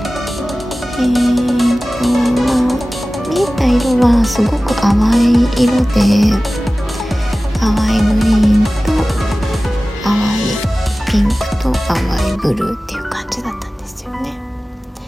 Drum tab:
CC |----------------|----------------|----------------|----------------|
HH |xxoxxxoxxxoxxxox|xxoxxxoxxxoxxxox|xxoxxxoxxxoxxxox|xxoxxxoxxxoxxxox|
CP |----------------|----------------|----------------|----------------|
BD |----------------|----------------|o---o---o---o---|o---o---o---o---|

CC |----------------|----------------|x---------------|
HH |xxoxxxoxxxoxxxox|xxoxxxox--------|xxoxxxoxxxoxx-ox|
CP |----------------|----------------|----x-------x---|
BD |o-o-o-o-o-o-o-o-|oooooooo--------|o---o---o---o---|